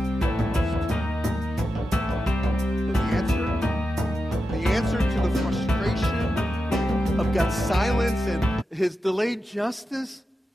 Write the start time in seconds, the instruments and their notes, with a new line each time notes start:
Already playing: fingered electric bass C2, clean electric guitar C3 G3 C4, transistor combo organ C3 G3 C4 G4 G5
0.04 maracas
0.20 fingered electric bass A1, clean electric guitar A2 E3 A3, transistor combo organ E3 A3 C#4 A4 C#5, kick, floor tom, maracas
0.39 floor tom, mid tom, maracas
0.54 fingered electric bass E2, clean electric guitar E3 B3 E4, kick, floor tom, maracas
0.73 floor tom
0.89 fingered electric bass D#2, transistor combo organ D#3 A#3 D#4 A#4 A#5, clean electric guitar D#3 A#3 D#4, mid tom, maracas
1.24 mid tom, maracas
1.42 maracas
1.57 fingered electric bass A1, clean electric guitar A2 E3, transistor combo organ E3 A3 C#4 A4 C#5, floor tom, maracas
1.75 floor tom
1.92 fingered electric bass A1, clean electric guitar A2 E3 A3, kick, floor tom, maracas
2.09 floor tom, maracas
2.25 fingered electric bass C2, clean electric guitar C3 G3 C4, transistor combo organ C3 G3 C4 G4 G5, kick, maracas
2.43 floor tom, maracas
2.59 maracas
2.77 maracas
2.94 fingered electric bass A1, clean electric guitar A2 E3 A3, transistor combo organ E3 A3 C#4 A4 C#5, kick, floor tom, maracas
3.11 floor tom, mid tom, maracas
3.28 fingered electric bass E2, clean electric guitar E3 B3 E4, kick, floor tom, maracas
3.47 floor tom
3.61 fingered electric bass D#2, clean electric guitar D#3 A#3 D#4, transistor combo organ D#3 A#3 D#4 A#4 A#5, mid tom, maracas
3.97 mid tom, maracas
4.15 maracas
4.28 transistor combo organ E3 A3 C#4 A4 C#5, floor tom, maracas
4.32 fingered electric bass A1, clean electric guitar A2 E3
4.49 floor tom
4.65 fingered electric bass A1, clean electric guitar A2 E3 A3, kick, floor tom, maracas
4.82 floor tom, maracas
4.99 fingered electric bass C2, clean electric guitar C3 G3 C4, transistor combo organ C3 G3 C4 G4 G5, kick, maracas
5.17 floor tom, maracas
5.35 snare, maracas
5.52 floor tom, maracas
5.69 fingered electric bass A1, clean electric guitar A2 E3 A3, transistor combo organ C#3 C#4 A4 C#5, kick, floor tom, maracas
5.86 floor tom, mid tom, maracas
6.02 fingered electric bass E2, clean electric guitar E3 B3 E4, kick, floor tom, maracas
6.20 floor tom, maracas
6.36 fingered electric bass D#2, clean electric guitar D#3 A#3 D#4, mid tom, maracas
6.53 maracas
6.71 fingered electric bass C2, clean electric guitar C3 G3 C4, transistor combo organ C3 G3 C4 G4 G5, snare, maracas
6.89 high tom, maracas
7.05 mid tom, maracas
7.23 floor tom, maracas
7.39 fingered electric bass A1, clean electric guitar A2 E3 A3, transistor combo organ E3 A3 A4 C#5, kick, floor tom, maracas
7.43 transistor combo organ C#4
7.56 floor tom, maracas
7.73 fingered electric bass C2, clean electric guitar C3 G3 C4, transistor combo organ C3, kick, maracas
7.77 transistor combo organ G3 C4 G4 G5
7.90 floor tom, maracas
8.08 maracas
8.24 maracas
8.42 fingered electric bass A1, clean electric guitar A2 E3 A3, transistor combo organ E3 A3 C#4 A4 C#5, kick, floor tom, maracas
8.58 floor tom, mid tom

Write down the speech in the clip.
cause terror. So the answer? The answer to the frustration of, of God's silence and his delayed justice,